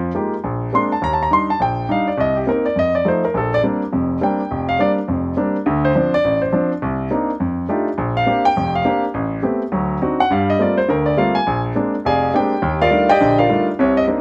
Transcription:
Already playing: F2 F3
0.15 G#3 A#3 D#4 F4 G4
0.44 A#1
0.73 G#3 A#3 C4 D4 C6
0.92 A5
1.02 D#2 A#5
1.13 A5
1.23 A#5
1.31 G3 D4 D#4 C6
1.50 A5
1.60 A#1 G5
1.89 G3 D4 D#4 F5
2.08 D5
2.18 C2 D#5
2.36 G4
2.47 A#3 C4 D#4 A#4
2.66 D5
2.76 F2 D#5
2.95 D5
3.05 F3 A3 D#4 C5
3.25 A#4
3.34 A#1 A4
3.54 D5
3.63 G3 A#3 C4 D4
3.92 F1 F2
4.21 G3 A#3 C4 D4 G5
4.51 F1
4.69 F5
4.79 G3 A#3 C4 D4 D5
5.08 F1 F2
5.37 G3 A#3 C4 D4
5.66 D2 D3
5.85 C5
5.95 F3 C4 D4
6.14 D5
6.24 A1
6.42 C5
6.53 F3 C4 D4
6.82 C2
7.11 A#3 C4 D4 D#4
7.40 F2
7.69 A3 D4 D#4 F4 G4
7.98 A#1
8.17 F5
8.26 A#3 C4 D4 G4
8.45 G5
8.56 F1 F2
8.75 F5
8.85 A#3 C4 D4 G4
9.14 A1
9.43 A3 B3 C4 G4
9.72 D2 F#3
10.02 C4 D4 D#4 F#4
10.20 F#5
10.31 G2 G3 F5
10.50 D#5
10.59 G3 A3 A#3 C4 F4 D5
10.78 C5
10.88 D2 D3 A#4
11.06 D5
11.17 G3 A3 A#3 C4 F4 F5
11.35 G#5
11.47 A#1
11.75 G#3 A#3 C4 D4
12.05 F1 G#4 D5 F5 G#5
12.34 G#3 A#3 C4 D4 G4 G5
12.62 D#2
12.82 F4 A#4 D5 F5
12.91 G3 A3 D4 D#4 F4
13.09 G4 D5 D#5 G5
13.21 A#1 D3
13.38 F4 A#4 D5 F5
13.49 G3 A3 D4 D#4 F4
13.79 C2 C3 C#5
13.97 D#5
14.08 A#3 C4 D4 D#4

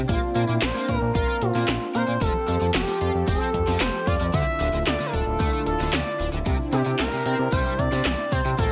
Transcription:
Already playing: C4 D4
0.09 A#1 A#3 F4, kick, closed hi-hat
0.35 A#2 A#3, closed hi-hat
0.45 A#2 A#3 E4
0.62 A#1 C5, snare, clap, closed hi-hat
0.75 A#3
0.89 A#2 A#4, kick, closed hi-hat
1.02 A#2
1.15 A#1 F4 A#4, kick, closed hi-hat
1.28 F4
1.42 A#2 F4, closed hi-hat
1.55 A#2 A#3, snare
1.68 A#1 D4, snare, clap, closed hi-hat
1.95 A#2 A#4 C5, open hi-hat
2.08 A#2 A#3
2.21 F1 F3 G4 A4, kick, closed hi-hat
2.48 F2 F3, closed hi-hat
2.61 F2 F3
2.74 F1 G4, snare, clap, closed hi-hat
2.88 F3
3.01 F2 F4, closed hi-hat
3.15 F2
3.27 F1 C4 A4, kick, closed hi-hat
3.41 C4
3.54 F2, kick, closed hi-hat
3.67 F2 F3, snare
3.80 F1 A3 C5, snare, clap, closed hi-hat
4.07 F2 F4 D5, kick, open hi-hat
4.21 F2 F3
4.33 D2 D3 D4 E4 F4 E5, kick, closed hi-hat
4.60 D1 D3, closed hi-hat
4.73 D1 D3
4.87 D2 D5, snare, clap, closed hi-hat
5.00 D3
5.06 A#4
5.13 D1 D4 A4, kick, closed hi-hat
5.27 D1
5.40 D2 A3, kick, closed hi-hat
5.53 A3
5.66 D1 A4, closed hi-hat
5.80 D1 D3, snare
5.93 D2 F3 D5, snare, clap, closed hi-hat
6.19 D1 D4, open hi-hat
6.33 D1 D3
6.46 C2 C3 C4 D4, kick, closed hi-hat
6.73 C3 G4, closed hi-hat
6.86 C3
6.99 C2 A#4, snare, clap, closed hi-hat
7.12 C3
7.26 C3 C4, closed hi-hat
7.39 C3
7.52 C2 G3 C5, kick, closed hi-hat
7.65 G3
7.78 C3 D5, kick, closed hi-hat
7.92 C3, snare
8.05 C2 E3, snare, clap, closed hi-hat
8.32 C3 C4 C5, kick, open hi-hat
8.45 C3
8.58 A#1 A#3 D4 A4, kick, closed hi-hat

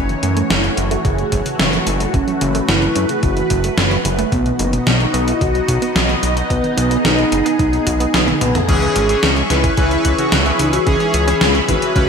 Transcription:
Already playing: F#1 E3 A3 C#4 F#4 C#5
0.09 E3, closed hi-hat
0.23 F#2 A3, closed hi-hat
0.36 A3, closed hi-hat
0.50 F#1 E3 E4, snare, closed hi-hat
0.64 F#3, closed hi-hat
0.77 F#1 C#3, closed hi-hat
0.91 A3 F#4, closed hi-hat
1.05 F#1 F#3 G#4, kick, closed hi-hat
1.18 C#3, closed hi-hat
1.32 F#1 C#4, kick, closed hi-hat
1.45 C#3, closed hi-hat
1.59 F#1 C#3, snare, closed hi-hat
1.73 E3, closed hi-hat
1.86 F#1 A3, closed hi-hat
2.00 A3, closed hi-hat
2.14 F#1 E3 C#4 B4, kick, closed hi-hat
2.27 F#3, closed hi-hat
2.41 F#1 C#3, closed hi-hat
2.55 A3, closed hi-hat
2.68 F#1 F#3 E4, snare, closed hi-hat
2.82 C#3, closed hi-hat
2.96 F#2 C#4, closed hi-hat
3.09 C#3 G#4, closed hi-hat
3.23 F#1 C#3 F#4, kick, closed hi-hat
3.37 E3, closed hi-hat
3.50 F#1 A3, kick, closed hi-hat
3.64 A3, closed hi-hat
3.78 F#1 E3, snare, closed hi-hat
3.91 F#3, closed hi-hat
4.05 F#1 C#3, closed hi-hat
4.18 A3, closed hi-hat
4.32 B1 F#3 B3 D#4 F#4 D#5, kick, closed hi-hat
4.46 B2, closed hi-hat
4.59 F#1 D#4, closed hi-hat
4.73 B2, closed hi-hat
4.87 B1 B2 D#4, snare, closed hi-hat
5.00 D#3, closed hi-hat
5.14 B1 B3, closed hi-hat
5.28 B3 E4, closed hi-hat
5.41 B1 D#3 F#4, kick, closed hi-hat
5.55 F#3, closed hi-hat
5.68 B1 B2, kick, closed hi-hat
5.82 B3, closed hi-hat
5.96 B1 F#3, snare, closed hi-hat
6.09 B2, closed hi-hat
6.23 B1 D#4, closed hi-hat
6.36 B2, closed hi-hat
6.50 B1 B2 B3 G#4, kick, closed hi-hat
6.64 D#3, closed hi-hat
6.77 B1 B3, closed hi-hat
6.91 B3, closed hi-hat
7.05 B1 D#3 D#4, snare, closed hi-hat
7.18 F#3, closed hi-hat
7.32 F#1 B2, closed hi-hat
7.45 B3, closed hi-hat
7.59 B1 F#3 D#4, kick, closed hi-hat
7.73 B2, closed hi-hat
7.87 B1 F#4, kick, closed hi-hat
8.00 B3, closed hi-hat
8.14 B1 D#4, snare, closed hi-hat, high tom
8.27 B3, closed hi-hat, high tom
8.41 B1 B3 B4, closed hi-hat, mid tom
8.55 B3 A4, closed hi-hat, mid tom
8.68 C#2 C#3 E3 C#4 G#4 C#5 E5 C#6, kick, closed hi-hat, crash
8.82 E3, closed hi-hat
8.96 G#1 C#4, closed hi-hat
9.09 E3 C#4 G#4, closed hi-hat
9.23 C#2 E3, snare, closed hi-hat
9.36 G#3, closed hi-hat
9.50 C#2 C#3 E3 C#4 E4 B4, snare, closed hi-hat
9.64 C#4, kick, closed hi-hat
9.77 C#2 E3 G#3 C#4 B4, kick, closed hi-hat
9.91 C#3, closed hi-hat
10.05 C#2 E4, kick, closed hi-hat
10.18 C#3 E3 C#4 F#4, closed hi-hat
10.32 C#2 C#3, snare, closed hi-hat
10.46 E3 C#4 B4, closed hi-hat
10.59 C#2 C#4 D#4, closed hi-hat
10.73 C#4 F#4, closed hi-hat
10.86 C#2 E3 C#4 G#4 B5, kick, closed hi-hat
11.00 G#3, closed hi-hat
11.14 C#2 C#3, closed hi-hat
11.27 E3 C#4 G#4, closed hi-hat
11.41 C#2 G#3, snare, closed hi-hat
11.55 C#3, closed hi-hat
11.68 G#1 E3 C#4 E4 F#4 B4, kick, closed hi-hat
11.82 C#3, closed hi-hat
11.96 C#2 C#3 E3 C#4 B4, kick, closed hi-hat

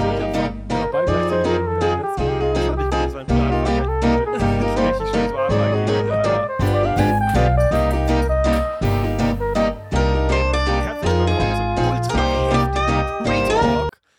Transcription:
Already playing: G1 C3 G3 A#3 D#4 G4 A#4
0.19 A#3 D#4 G4
0.33 C3 G3 A#3 D#4 G4
0.70 C3 G3 A#3 D#4 G4 A#4
0.93 C5
1.07 F2 F3 C4 D#4 G#4 D5
1.29 C4 D#4 G#4 C5
1.44 F3 C4 D#4 G#4 A#4
1.67 A4
1.81 F3 C4 D#4 G#4
2.03 G4
2.17 C2 F3 C4 D#4 F4 G#4
2.29 G4
2.41 C4 D#4 F4 G#4
2.54 F3 C4 D#4 G#4
2.77 G4
2.92 F3 C4 D#4 G#4
3.28 C2 C3 G3 A#3 D#4 G4
3.50 A#3 D#4 F4 G4
3.66 C3 G3 A#3 D#4 G4
3.88 A4
4.02 C3 G3 A#3 D#4 G4 A#4
4.26 G#4
4.39 G1 C3 G3 A#3 D#4 G4
4.62 A#3 D#4 G4 A#4
4.77 C3 G3 A#3 D#4 G4 C5
5.00 A4
5.13 C3 G3 A#3 D#4 G4 A#4
5.37 C5
5.49 G#1 D#3 F#3 C4 D#4 G#4 D5
5.72 C4 D#4 F#4 G#4
5.87 D#3 F#3 C4 D#4 G#4 A#4
6.11 D#5
6.24 D#3 F#3 C4 D#4 G#4 D5
6.49 C5
6.59 G1 D3 F3 B3 D4 G4 B4
6.74 D5
6.83 B3 D4 G4 F5
6.96 G#1 D3 F3 B3 D4 G4 G#5
7.21 G5
7.34 B1 D3 F3 B3 D4 G4 F5
7.58 D5
7.71 C2 C3 G3 A#3 D#4 G4 D#5
7.93 A#3 D#4 G4
8.08 C3 G3 A#3 D#4 G4 A#4
8.29 D#5
8.45 C3 G3 A#3 D#4 G4
8.81 G1 C3 G3 A#3 D#4 G4
9.03 A#3 D#4 G4
9.18 C3 G3 A#3 D#4 G4
9.40 A#4
9.55 C3 G3 A#3 D#4 G4 D#5
9.92 C2 C3 G3 A#3 D4 D#4 G4 A#4
10.15 A#3 D#4 G4
10.29 C3 G3 A#3 D#4 G4 C5
10.54 D5
10.67 C3 G3 A#3 D#4 G4
11.03 F2 F3 C4 D#4 F4 G#4 A#4
11.26 C4 D#4 G#4
11.40 G#1 F3 C4 D#4 G#4
11.76 A#1 F3 C4 D#4 G#4
12.09 C3 G#4 A#4
12.14 C2 G3 A#3 D#4 G4 C5
12.35 A#3 D#4 G4
12.50 C3 G3 A#3 D#4 G4
12.54 D5
12.76 D#5
12.87 C3 G3 A#3 D#4 G4
13.25 G1 C3 G3 A#3 D#4 G4 C5
13.47 A#3 D#4 G4 A#4
13.61 D2 C3 G3 A#3 D#4 G4

